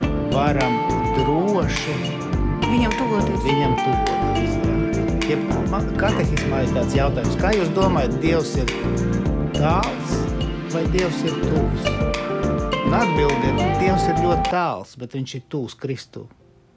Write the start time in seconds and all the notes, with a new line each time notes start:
Already playing: D5 D6
0.00 D2 C3 F3 A3 C4 D4 E4, kick, cabasa
0.05 A4
0.18 high conga
0.32 D2, cabasa, claves
0.47 A1, kick, low conga, cabasa
0.61 A4, finger snap, cabasa
0.75 high conga
0.86 A1 F3 C4 D4 E4, cabasa
0.92 A4
1.05 kick, cabasa
1.18 kick, high conga, cabasa, claves
1.48 cabasa
1.62 A1, kick, high conga, cabasa
1.76 finger snap, cabasa
1.92 low conga
2.04 high conga, cabasa, claves
2.20 low conga, cabasa
2.31 G1 D3 G3 A#3 D4 F4, kick, cabasa
2.36 A5
2.49 high conga
2.62 G1 A#4, cabasa, claves
2.77 D2, kick, cabasa
2.91 finger snap, cabasa
3.06 high conga
3.17 D2 G3 A#3 D4 F4
3.21 A4, cabasa
3.35 kick, cabasa
3.48 A4, high conga, cabasa, claves
3.64 A#1
3.78 G4, cabasa
3.93 kick, high conga, cabasa
4.05 G3 A#3 D4 F4 A4, finger snap, cabasa
4.20 G1 G3 A#3 D4 F4 A4
4.35 E4, high conga, cabasa, claves
4.51 low conga, cabasa
4.61 A1 C3 G3 A3 C4 E4, kick, cabasa
4.66 A4
4.79 high conga
4.93 A1, cabasa
5.08 E2, kick, cabasa
5.22 finger snap, cabasa, claves
5.37 high conga
5.48 E1 G3 A3 C4 E4, cabasa
5.53 A4
5.66 kick, cabasa
5.79 kick, high conga, cabasa
5.95 E1
6.08 C2, cabasa, claves
6.24 E1, kick, high conga, cabasa
6.36 G3 A3 C4 E4 A4, finger snap, cabasa
6.51 G3 A3 C4 E4 A4
6.66 high conga, cabasa
6.81 low conga, cabasa
6.92 A#1 D3 F3 G3 A#3 C4 D4 F4, kick, cabasa, claves
6.97 A#4
7.11 high conga
7.24 A#1, cabasa
7.39 F2, kick, cabasa
7.53 finger snap, cabasa
7.68 high conga
7.79 F1 G3 C4 D4 F4, cabasa, claves
7.84 A#4
7.97 kick, cabasa
8.10 high conga, cabasa
8.26 D2
8.40 cabasa
8.55 kick, high conga, cabasa
8.67 G3 C4 D4 F4 A#4, finger snap, cabasa, claves
8.82 A#1 G3 C4 D4 F4 A#4
8.97 high conga, cabasa
9.12 low conga, cabasa
9.23 D2 F3 A3 C4 D4 E4, kick, cabasa
9.28 A4
9.40 high conga
9.54 D2, cabasa, claves
9.70 A1, kick, cabasa
9.83 finger snap, cabasa
9.99 high conga
10.09 A1 F3 C4 D4 E4, cabasa
10.14 A4
10.28 kick, cabasa
10.41 kick, high conga, cabasa, claves
10.70 cabasa
10.84 kick, high conga, cabasa
10.99 finger snap, cabasa
11.26 F3 C4 D4 E4 A4, high conga, cabasa, claves
11.43 C2, low conga, cabasa
11.54 G1 G3 A#3 D4 F4 F5, kick, cabasa
11.59 A4
11.72 high conga
11.85 G1 D5, cabasa, claves
12.01 D2 A#4, kick, cabasa
12.14 finger snap, cabasa
12.30 G4, high conga
12.40 D2 G3 A#3 D4 F4 F5, cabasa
12.45 A4
12.58 kick, cabasa
12.72 C5 D5, high conga, cabasa, claves
12.87 A#1 A#4
13.01 A#4, cabasa
13.16 G4, kick, high conga, cabasa
13.28 G3 A#3 D4 F4 A4 F5, finger snap, cabasa
13.44 G1 G3 A#3 D4 F4 A4
13.58 G4 D5, high conga, cabasa, claves
13.74 A#4, low conga, cabasa
13.85 A1 C3 G3 A3 C4 E4, kick, cabasa
13.90 A4
14.02 G4, high conga
14.16 A1 E5, cabasa
14.32 E2, kick, cabasa
14.44 C5, finger snap, cabasa, claves